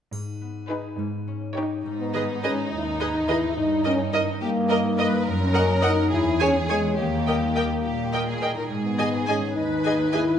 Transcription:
0.12 cello section G#2, harp G#2, triangle
0.41 harp B3
0.69 harp D#4 G#4, viola section D#4, violin section G#4 B4
0.98 cello section G#2, harp G#2
1.28 harp C#4
1.56 harp D#4 G4, viola section D#4, violin section G4 C#5
1.85 cello section G#2, harp G#2, violin section D#4
2.00 french horn section B3
2.14 harp D#3, viola section G#4 B4, violin section D#5
2.43 french horn section C#4, harp D#4, viola section G#4 B4, violin section D#5
2.72 cello section D#2, french horn section D#4, harp G#4
2.77 french horn section E4
2.85 french horn section D#4
3.00 harp D#4, viola section G#4 B4, violin section D#5
3.28 harp D#3, french horn section E4, viola section G#4 B4, violin section D#5
3.57 cello section G2, harp G2, french horn section D#4
3.84 harp G3, french horn section C#4, viola section A#4 D#5, violin section D#5
4.13 french horn section D#4, harp D#4, viola section A#4 D#5, violin section D#5
4.41 cello section G2, french horn section A#3, violin section G4, harp A#4
4.70 harp D#4, violin section A#4 D#5, viola section A#4 D#5
4.98 harp A#3, viola section A#4 D#5, violin section B4 D#5
5.27 cello section F#2, harp F#2, violin section A#4
5.41 french horn section C#4
5.54 harp A#3, viola section A#4 D#5, violin section F#5
5.82 harp D#4 A#4, french horn section D#4, viola section A#4 D#5, violin section F#5
6.11 cello section E2, harp E3, french horn section E4, violin section G#4
6.40 harp G#3, french horn section C#4, viola section G#4 C#5, violin section G#5
6.68 french horn section G#3, viola section G#4 C#5, harp G#4 C#5, violin section G#5
6.97 cello section D#2, harp D#3, french horn section A#3, violin section G4
7.26 harp G3, viola section A#4 D#5, violin section G5
7.56 viola section A#4 D#5, harp D#5, violin section G5
7.84 cello section A#2, violin section G4, harp G4
8.13 viola section A#4 D#5, harp D#5, violin section G5
8.27 violin section G#4
8.42 harp D#4, viola section A#4 D#5, violin section G5
8.57 violin section A#4
8.70 cello section G#2, harp G#2, violin section G#4
8.84 french horn section B3
8.99 harp D#3, viola section G#4 D#5, violin section G#5
9.27 french horn section C#4, harp D#4, viola section G#4 D#5, violin section G#5
9.56 cello section D#2, french horn section D#4, violin section B4, harp D#5
9.85 harp D#4, viola section G#4 D#5, violin section G#5
10.13 harp G#3, french horn section E4, viola section G#4 D#5, violin section G#5

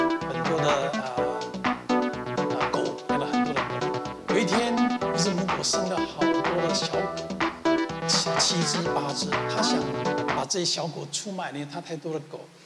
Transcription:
Already playing: synth stab G4 B4 D5 E5
0.10 acid bass E4, closed hi-hat, shaker
0.21 acid bass E3, kick, closed hi-hat, shaker
0.34 analog synth bass E2, acid bass E3
0.45 acid bass D3, clap, open hi-hat, low conga, shaker
0.58 acid bass D3, synth stab G4 B4 D5 E5, closed hi-hat, shaker
0.69 analog synth bass E1, acid bass G4, kick, clap, closed hi-hat, shaker
0.82 acid bass E3
0.93 acid bass A3, open hi-hat, shaker
1.06 closed hi-hat, shaker
1.17 analog synth bass B1, acid bass B2, synth stab D4 F#4 A4 B4, kick, closed hi-hat, shaker
1.41 open hi-hat, shaker
1.54 analog synth bass B1, kick, closed hi-hat, low conga, shaker
1.65 acid bass B3, kick, clap, closed hi-hat, shaker
1.89 analog synth bass B1, acid bass B3, synth stab D4 F#4 A4 B4, open hi-hat, shaker
2.02 acid bass B3, closed hi-hat, shaker
2.13 acid bass B2, kick, closed hi-hat, shaker
2.26 analog synth bass F#1, acid bass B2
2.37 acid bass D3, synth stab D4 F#4 A4 B4, open hi-hat, low conga, shaker
2.50 acid bass B2, closed hi-hat, shaker
2.61 analog synth bass B1, acid bass B2, kick, clap, closed hi-hat, shaker
2.74 synth stab D4 F#4 A4 B4
2.85 open hi-hat, shaker
2.98 closed hi-hat, shaker
3.09 analog synth bass B1, acid bass B3, synth stab D4 F#4 A4 B4, kick, closed hi-hat, shaker
3.33 acid bass B3, open hi-hat, shaker
3.46 analog synth bass B1, kick, closed hi-hat, shaker
3.57 acid bass B2, kick, clap, closed hi-hat, shaker
3.70 acid bass B2
3.81 analog synth bass B1, acid bass D3, synth stab D4 F#4 A4 B4, open hi-hat, shaker
3.94 acid bass B2, closed hi-hat, shaker
4.05 acid bass B2, kick, closed hi-hat, shaker
4.18 analog synth bass F#1
4.29 synth stab D4 F#4 A4 B4, clap, open hi-hat, low conga, shaker
4.42 closed hi-hat, shaker
4.53 analog synth bass B1, acid bass B3, kick, clap, closed hi-hat, shaker
4.66 synth stab D4 F#4 A4 B4
4.77 acid bass B3, open hi-hat, shaker
4.90 acid bass B3, closed hi-hat, shaker
5.01 analog synth bass E2, acid bass E3, synth stab G4 B4 D5 E5, kick, closed hi-hat, shaker
5.14 acid bass E3
5.25 acid bass G3, open hi-hat, shaker
5.38 analog synth bass E2, acid bass E3, kick, closed hi-hat, low conga, shaker
5.49 acid bass E3, kick, clap, closed hi-hat, shaker
5.73 analog synth bass E2, synth stab G4 B4 D5 E5, open hi-hat, shaker
5.86 closed hi-hat, shaker
5.97 acid bass E4, kick, closed hi-hat, shaker
6.10 analog synth bass E1
6.21 acid bass E4, synth stab G4 B4 D5 E5, open hi-hat, low conga, shaker
6.34 closed hi-hat, shaker
6.45 analog synth bass E2, acid bass E3, kick, clap, closed hi-hat, shaker
6.58 acid bass E3, synth stab G4 B4 D5 E5
6.69 acid bass G3, open hi-hat, shaker
6.82 acid bass E3, closed hi-hat, shaker
6.93 analog synth bass E2, acid bass E3, synth stab G4 B4 D5 E5, kick, closed hi-hat, shaker
7.17 open hi-hat, shaker
7.30 analog synth bass E2, kick, closed hi-hat, low conga, shaker
7.41 acid bass E4, kick, clap, closed hi-hat, shaker
7.65 analog synth bass E2, acid bass E4, synth stab G4 B4 D5 E5, open hi-hat, shaker
7.78 acid bass E4, closed hi-hat, shaker
7.89 acid bass E3, kick, closed hi-hat, shaker
8.02 analog synth bass E1, acid bass E3
8.13 acid bass E3, clap, open hi-hat, low conga, shaker
8.26 acid bass E3, synth stab G4 B4 D5 E5, closed hi-hat, shaker
8.37 analog synth bass D2, acid bass D3, kick, clap, closed hi-hat, shaker
8.50 acid bass E3, snare
8.61 acid bass D3, snare, open hi-hat, shaker
8.74 acid bass G3, snare, closed hi-hat, shaker
8.85 analog synth bass B1, acid bass B2, analog synth pad D3 B3 A4, synth stab D4 F#4 A4 B4, kick, closed hi-hat, shaker
9.09 open hi-hat, shaker
9.22 analog synth bass B1, kick, closed hi-hat, low conga, shaker
9.33 acid bass B2, kick, clap, closed hi-hat, shaker
9.57 analog synth bass B1, acid bass B3, synth stab D4 F#4 A4 B4, open hi-hat, shaker
9.70 acid bass B3, closed hi-hat, shaker
9.81 acid bass B2, kick, closed hi-hat, shaker
9.94 analog synth bass F#1, acid bass B2
10.05 acid bass D3, synth stab D4 F#4 A4 B4, open hi-hat, low conga, shaker
10.18 acid bass B2, closed hi-hat, shaker
10.29 analog synth bass B1, acid bass B2, kick, clap, closed hi-hat, shaker

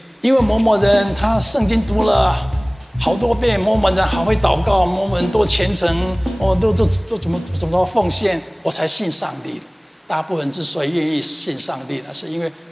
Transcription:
0.39 fingered electric bass C#2, kick, closed hi-hat
0.67 closed hi-hat
0.81 fingered electric bass B1
0.92 snare, closed hi-hat
1.08 fingered electric bass C#2
1.20 kick, closed hi-hat
1.34 fingered electric bass B1
1.46 closed hi-hat
1.61 fingered electric bass C#2, kick
1.73 snare, closed hi-hat
1.88 kick
1.99 snare, closed hi-hat
2.15 fingered electric bass B1, kick
2.26 fingered electric bass B1, closed hi-hat
2.41 fingered electric bass C2
2.53 fingered electric bass C#2, kick, closed hi-hat
2.80 closed hi-hat
2.94 fingered electric bass B1
3.05 snare, closed hi-hat
3.21 fingered electric bass C#2
3.33 kick, closed hi-hat
3.47 fingered electric bass B1
3.59 muted fingered electric bass stroke, closed hi-hat
3.74 fingered electric bass C#2, kick
3.86 snare, closed hi-hat
4.01 kick
4.12 snare, closed hi-hat
4.28 fingered electric bass B1, kick
4.39 fingered electric bass B1, closed hi-hat
4.55 fingered electric bass C2
4.66 fingered electric bass C#2, kick, closed hi-hat
4.94 closed hi-hat
5.08 fingered electric bass B1
5.19 snare, closed hi-hat
5.34 fingered electric bass C#2
5.46 kick, closed hi-hat
5.61 fingered electric bass B1
5.73 muted fingered electric bass stroke, closed hi-hat
5.88 fingered electric bass C#2, kick
5.99 snare, closed hi-hat
6.14 kick
6.25 snare, closed hi-hat
6.42 fingered electric bass B1, kick
6.53 fingered electric bass E1, closed hi-hat
6.68 fingered electric bass F1
6.80 fingered electric bass F#1, kick, closed hi-hat
7.07 closed hi-hat
7.21 fingered electric bass E1
7.32 muted fingered electric bass stroke, snare, closed hi-hat
7.48 fingered electric bass F#1
7.60 kick, closed hi-hat
7.75 fingered electric bass E1
7.86 muted fingered electric bass stroke, closed hi-hat
8.01 fingered electric bass F#1, kick
8.13 snare, closed hi-hat
8.28 kick
8.54 fingered electric bass E1, snare
8.66 fingered electric bass E1
8.81 fingered electric bass F1, snare

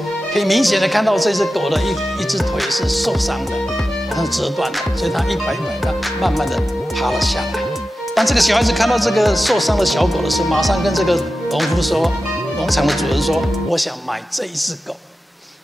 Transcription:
Already playing: analog synth pad D#3 G3 F4
0.05 violin section A#4
0.25 violin section D#5
0.47 violin section D5
0.69 violin section C5
1.11 violin section A#4
1.33 violin section C5
1.55 violin section A#4
1.75 808-style bass C2, violin section A#4, kick, closed hi-hat, crash
1.97 violin section D#5, synth bell D#6
2.19 808-style bass C3, violin section D5
2.40 808-style bass C2, violin section C5, kick, cross-stick, closed hi-hat
2.61 violin section A#4, clap, closed hi-hat
2.83 808-style bass C2, kick
2.94 closed hi-hat
3.04 808-style bass C3, closed hi-hat
3.15 808-style bass C2, kick
3.26 closed hi-hat
3.47 808-style bass C2, violin section A#4, closed hi-hat
3.68 808-style bass C2, violin section D#5, synth bell D6
3.79 808-style bass C2, kick
3.90 violin section D5
4.11 violin section C5, cross-stick, closed hi-hat
4.22 808-style bass D#2
4.33 closed hi-hat
4.54 violin section A#4
4.65 closed hi-hat
4.75 violin section C5, clap, closed hi-hat
4.86 808-style bass C2, kick
4.97 violin section A#4, open hi-hat
5.08 808-style bass C3
5.18 808-style bass C2, violin section A#4, kick, closed hi-hat
5.40 violin section D#5, synth bell C6
5.51 808-style bass C3
5.62 violin section D5
5.67 808-style bass C2
5.83 808-style bass C2, violin section C5, kick, cross-stick, closed hi-hat
6.04 violin section A#4, clap, closed hi-hat
6.26 808-style bass C2, kick
6.37 closed hi-hat
6.47 808-style bass D#2, closed hi-hat
6.58 808-style bass C2, kick
6.68 closed hi-hat
6.79 808-style bass D#3
6.90 808-style bass C2, violin section A#4, closed hi-hat
7.11 808-style bass C2, violin section D#5, synth bell A#5
7.22 808-style bass C2, kick
7.33 violin section D5
7.54 violin section C5, cross-stick, closed hi-hat
7.65 808-style bass D#3
7.76 808-style bass C2, closed hi-hat
7.97 violin section A#4
8.08 closed hi-hat
8.18 violin section C5, clap, closed hi-hat
8.29 808-style bass C2, kick
8.40 violin section A#4, synth bell A#5, cross-stick, closed hi-hat, open hi-hat
8.47 closed hi-hat
8.54 closed hi-hat
8.61 808-style bass C2, analog synth pad C3 A#3 D#4, violin section A#4, kick, closed hi-hat
8.83 violin section D#5, synth bell D#6
9.04 808-style bass C3, violin section D5
9.26 808-style bass C2, violin section C5, kick, cross-stick, closed hi-hat
9.47 violin section A#4, clap, closed hi-hat
9.69 808-style bass C2, kick
9.79 closed hi-hat
9.90 808-style bass C3, closed hi-hat
10.01 808-style bass C2, kick
10.11 closed hi-hat
10.33 808-style bass C2, violin section A#4, closed hi-hat
10.54 808-style bass C2, violin section D#5, synth bell D6
10.65 808-style bass C2, kick
10.75 violin section D5
10.97 violin section C5, cross-stick, closed hi-hat
11.08 808-style bass D#2
11.19 closed hi-hat
11.40 violin section A#4
11.51 closed hi-hat
11.61 violin section C5, clap, closed hi-hat
11.72 808-style bass C2, kick
11.83 violin section A#4, open hi-hat
11.94 808-style bass C3
12.04 808-style bass C2, analog synth pad D#3 G3 F4, violin section A#4, kick, closed hi-hat
12.25 violin section D#5, synth bell C6
12.37 808-style bass C3
12.48 violin section D5
12.52 808-style bass C2
12.68 808-style bass C2, violin section C5, kick, cross-stick, closed hi-hat
12.90 violin section A#4, clap, closed hi-hat
13.11 808-style bass C2, kick
13.22 closed hi-hat
13.33 808-style bass D#2, closed hi-hat
13.44 808-style bass C2, kick
13.54 closed hi-hat
13.65 808-style bass D#3

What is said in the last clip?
可以明显的看到这只狗的一一只腿是受伤的，好像折断了，所以它一摆一摆吧，慢慢的爬了下来。当这个小孩子看到这个受伤的小狗的时候，马上跟这个农夫说：“农场的主人说，我想买这一只狗。”